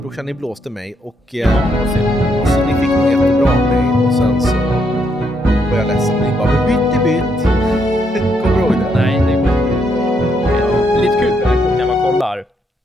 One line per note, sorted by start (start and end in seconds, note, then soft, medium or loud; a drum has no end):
0.00 0.16 B2 medium
1.45 1.53 E1 medium
1.45 1.53 E2 medium
1.45 2.16 E2 medium
1.45 3.41 F#3 medium
1.45 2.41 G#3 loud
1.45 5.41 B3 medium
1.45 1.69 F#4 medium
1.45 2.41 G#4 medium
1.45 1.69 E5 medium
1.45 taiko medium
1.45 impact medium
1.71 1.79 E1 medium
1.71 1.79 E2 medium
1.71 1.79 E4 medium
1.71 1.79 B4 soft
1.95 taiko low-mid medium
2.20 2.28 E1 medium
2.20 2.28 E2 medium
2.20 2.29 E4 medium
2.20 2.29 B4 medium
2.20 taiko low-mid soft
2.44 2.53 E1 medium
2.44 2.53 E2 medium
2.44 3.44 C#4 loud
2.44 2.69 F#4 medium
2.44 3.44 C#5 loud
2.44 3.43 C#5 loud
2.44 2.69 E5 medium
2.44 taiko medium
2.70 2.79 E1 medium
2.70 2.78 E2 medium
2.70 2.79 E4 medium
2.70 2.78 B4 soft
2.95 3.04 E1 medium
2.95 3.03 E2 medium
2.95 3.04 B3 medium
2.95 3.04 G#4 medium
3.20 3.29 E1 medium
3.20 3.28 E2 medium
3.20 3.28 E4 medium
3.20 3.29 B4 medium
3.44 3.53 B1 medium
3.44 4.16 B2 medium
3.44 3.53 B2 medium
3.44 7.44 D#3 medium
3.44 4.45 B3 medium
3.44 3.68 F#4 medium
3.44 4.45 B4 medium
3.44 4.43 B4 medium
3.44 3.68 D#5 medium
3.44 taiko medium
3.70 3.79 B1 medium
3.70 3.78 B2 medium
3.70 3.78 D#4 medium
3.70 3.78 B4 medium
3.95 taiko low-mid medium
4.20 4.28 B1 medium
4.20 4.28 B2 medium
4.20 4.29 D#4 medium
4.20 4.29 B4 soft
4.20 taiko low-mid soft
4.44 4.53 B1 medium
4.44 4.52 B2 medium
4.44 5.20 F#3 medium
4.44 5.18 F#4 medium
4.44 4.68 F#4 medium
4.44 5.19 F#4 medium
4.44 4.68 D#5 medium
4.44 taiko medium
4.69 4.77 B1 medium
4.69 4.78 B2 medium
4.69 4.78 D#4 medium
4.69 4.78 B4 medium
4.94 5.03 B1 medium
4.94 5.02 B2 medium
4.94 5.04 B3 soft
4.94 5.04 F#4 medium
5.20 5.28 B1 medium
5.20 5.28 B2 medium
5.20 5.29 D#4 medium
5.20 5.28 B4 medium
5.45 5.53 G#1 medium
5.45 5.53 G#2 medium
5.45 6.41 G#3 medium
5.45 7.41 B3 medium
5.45 6.41 G#4 medium
5.45 5.69 B4 medium
5.45 5.69 D#5 medium
5.45 taiko medium
5.70 5.78 G#1 medium
5.70 5.78 G#2 medium
5.70 5.79 G#4 soft
5.70 5.79 B4 soft
5.95 taiko low-mid medium
6.19 6.28 G#1 medium
6.19 6.27 G#2 medium
6.19 6.29 G#4 medium
6.19 6.28 B4 medium
6.19 taiko low-mid soft
6.44 6.53 G#1 medium
6.44 6.52 G#2 medium
6.44 7.46 B3 medium
6.44 7.45 B4 medium
6.44 6.68 B4 medium
6.44 7.45 B4 medium
6.44 6.69 D#5 medium
6.44 taiko medium
6.69 6.77 G#1 medium
6.69 6.77 G#2 medium
6.69 6.79 G#4 medium
6.69 6.78 B4 medium
6.94 7.02 G#1 medium
6.94 7.03 G#2 medium
6.94 7.03 D#4 medium
6.94 7.03 G#4 medium
7.19 7.27 G#1 medium
7.19 7.27 G#2 medium
7.19 7.28 G#4 medium
7.19 7.28 B4 medium
7.45 7.53 F#1 medium
7.45 7.53 F#2 medium
7.45 11.29 F#3 medium
7.45 8.43 A3 medium
7.45 9.42 A3 medium
7.45 7.68 F#4 medium
7.45 8.43 A4 medium
7.45 7.68 A4 medium
7.45 8.43 A4 medium
7.45 taiko medium
7.70 7.78 F#1 medium
7.70 7.78 F#2 medium
7.70 7.78 C#4 soft
7.70 7.78 F#4 soft
8.20 8.28 F#1 medium
8.20 8.28 F#2 medium
8.20 8.28 C#4 soft
8.20 8.28 F#4 soft
8.45 8.54 F#1 medium
8.45 8.53 F#2 medium
8.45 8.94 F#3 medium
8.45 8.95 F#4 medium
8.45 8.68 F#4 medium
8.45 8.95 F#4 medium
8.45 8.68 A4 medium
8.45 taiko medium
8.70 8.78 F#1 medium
8.70 8.78 F#2 medium
8.70 8.78 C#4 medium
8.70 8.78 F#4 medium
8.70 taiko high medium
8.94 9.02 F#1 medium
8.94 9.03 F#2 medium
8.94 9.04 A3 medium
8.94 9.03 C#4 soft
8.94 9.45 C#4 medium
8.94 9.45 C#5 medium
8.94 taiko low-mid medium
9.19 9.28 F#1 medium
9.19 9.27 F#2 medium
9.19 9.28 C#4 medium
9.19 9.28 F#4 medium
9.19 taiko low medium
9.44 9.52 E1 medium
9.44 9.52 E2 medium
9.44 11.29 G#3 medium
9.44 10.45 B3 medium
9.44 9.68 F#4 medium
9.44 9.68 G#4 medium
9.44 10.43 B4 medium
9.44 taiko medium
9.70 9.78 E1 medium
9.70 9.78 E2 medium
9.70 9.78 E4 medium
9.70 9.78 F#4 soft
10.20 10.28 E1 medium
10.20 10.28 E2 medium
10.20 10.29 E4 medium
10.20 10.29 F#4 soft
10.45 10.53 E1 medium
10.45 10.53 E2 medium
10.45 10.69 F#4 medium
10.45 11.45 G#4 medium
10.45 10.69 G#4 medium
10.45 11.45 G#5 medium
10.45 taiko medium
10.70 10.79 E1 soft
10.70 10.78 E2 soft
10.70 10.79 E4 medium
10.70 10.79 F#4 soft
10.95 11.04 E1 soft
10.95 11.03 E2 soft
10.95 11.04 B3 soft
10.95 11.03 E4 medium
11.20 11.29 E1 soft
11.20 11.28 E2 soft
11.20 11.28 E4 soft
11.20 11.28 F#4 medium
11.44 11.54 B1 medium
11.44 11.52 B2 medium
11.44 12.21 D#3 medium
11.44 12.21 F#3 medium
11.44 11.68 F#4 medium
11.44 12.21 F#4 medium
11.44 11.68 D#5 medium
11.44 12.21 F#5 medium
11.44 taiko medium
11.70 11.78 B1 soft
11.70 11.78 B2 soft
11.70 11.78 D#4 soft
11.70 11.78 B4 soft